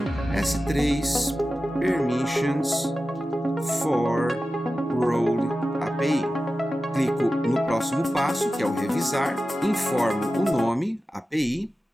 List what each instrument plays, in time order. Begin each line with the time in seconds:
0.06 synth drone C#3 C#4, analog synth pad E3 C#4 G#4, synth arpeggio sound C#4, crash, impact
0.18 synth arpeggio sound C#5
0.30 synth arpeggio sound C#4
0.43 synth arpeggio sound C#5
0.55 synth arpeggio sound C#4
0.67 synth arpeggio sound G#4
0.79 synth arpeggio sound B3
0.91 synth arpeggio sound C#4
1.03 synth arpeggio sound C#4
1.15 synth arpeggio sound B3
1.27 synth arpeggio sound C#4
1.39 synth arpeggio sound G#4
1.51 synth arpeggio sound C#4
1.64 synth arpeggio sound G#4
1.75 synth arpeggio sound C#4
1.88 synth arpeggio sound C#4
2.00 synth arpeggio sound G#4
2.12 synth arpeggio sound C#5
2.24 synth arpeggio sound C#4
2.36 synth arpeggio sound G#4
2.48 synth arpeggio sound C#4
2.60 synth arpeggio sound C#4
2.72 synth arpeggio sound E5
2.84 synth arpeggio sound C#4
2.96 synth arpeggio sound C#5
3.09 synth arpeggio sound C#5
3.21 synth arpeggio sound G#4
3.33 synth arpeggio sound G#4
3.45 synth arpeggio sound C#4
3.57 synth arpeggio sound A#4
3.69 synth arpeggio sound E5
3.81 synth arpeggio sound C#4
3.93 synth arpeggio sound C#4, analog synth pad D#4
4.05 synth arpeggio sound C#5
4.17 synth arpeggio sound C#4
4.30 synth arpeggio sound C#5
4.42 synth arpeggio sound C#4
4.54 synth arpeggio sound G#4
4.66 synth arpeggio sound B3
4.78 synth arpeggio sound C#4
4.90 synth arpeggio sound C#4
5.02 synth arpeggio sound B3
5.14 synth arpeggio sound C#4
5.26 synth arpeggio sound G#4
5.38 synth arpeggio sound C#4
5.51 synth arpeggio sound G#4
5.63 synth arpeggio sound C#4
5.75 synth arpeggio sound C#4
5.87 synth arpeggio sound G#4
5.99 synth arpeggio sound C#5
6.11 synth arpeggio sound C#4
6.23 synth arpeggio sound G#4
6.35 synth arpeggio sound C#4
6.47 synth arpeggio sound C#4
6.59 synth arpeggio sound E5
6.72 synth arpeggio sound C#4
6.84 synth arpeggio sound C#5
6.96 synth arpeggio sound C#5
7.08 synth arpeggio sound G#4
7.20 synth arpeggio sound G#4
7.32 synth arpeggio sound C#4
7.44 synth arpeggio sound A#4
7.56 synth arpeggio sound E5
7.68 synth arpeggio sound C#4
7.80 analog synth pad F#3 E4 G#4, synth arpeggio sound C#4, shaker
7.93 synth arpeggio sound C#5
8.04 synth arpeggio sound C#4, shaker
8.17 synth arpeggio sound C#5, shaker
8.29 synth arpeggio sound C#4, shaker
8.41 synth arpeggio sound G#4, shaker
8.53 synth arpeggio sound B3, shaker
8.65 synth arpeggio sound C#4, shaker
8.77 synth arpeggio sound C#4, shaker
8.89 synth arpeggio sound B3, shaker
9.01 synth arpeggio sound C#4, shaker
9.13 synth arpeggio sound G#4, shaker
9.25 synth arpeggio sound C#4, shaker
9.37 synth arpeggio sound G#4, shaker
9.49 synth arpeggio sound C#4, shaker
9.62 synth arpeggio sound C#4, shaker
9.74 synth arpeggio sound G#4, shaker
9.86 synth arpeggio sound C#5
9.98 synth arpeggio sound C#4, shaker
10.10 synth arpeggio sound G#4, shaker
10.22 synth arpeggio sound C#4, shaker
10.34 synth arpeggio sound C#4, shaker
10.46 synth arpeggio sound E5, shaker
10.58 synth arpeggio sound C#4, shaker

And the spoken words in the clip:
S3 permissions for role API. Clico no próximo passo, que é o revisar, informo o nome, API,